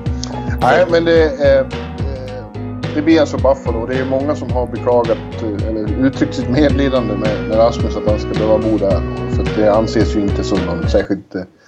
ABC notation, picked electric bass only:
X:1
M:4/4
L:1/16
Q:"Swing 16ths" 1/4=108
K:Blyd
V:1 name="Picked electric bass" clef=bass
B,,,2 B,,,2 A,,,2 B,,,3 z B,,,2 D,,2 G,,,2- | G,,,2 G,,,2 G,,,2 F,,,3 z G,,,2 F,,,2 =G,,,2 | G,,,2 G,,,2 G,,,2 F,,,3 z G,,,2 G,,,2 B,,,2 | B,,,2 B,,,2 A,,,2 C,,3 z B,,,2 D,,2 A,,,2 |
B,,,2 B,,,2 A,,,2 B,,,3 z B,,,2 D,,2 G,,,2 |]